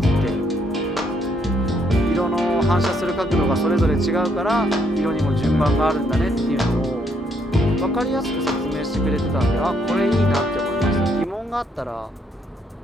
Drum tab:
HH |xxxxxxxxxxxxxxxx|xxxxxxxxxxxxxxxx|xxxxxxxxxxxxxxxx|
TB |xx-xxx-xxx-xxx-x|xx-xxx-xxx-xxx-x|xx-xxx-xxx-xxx-x|
CP |----x------xx---|----x----x--x---|----x------xx---|
BD |o-------o-----o-|o-------o-o-----|o-------o-----o-|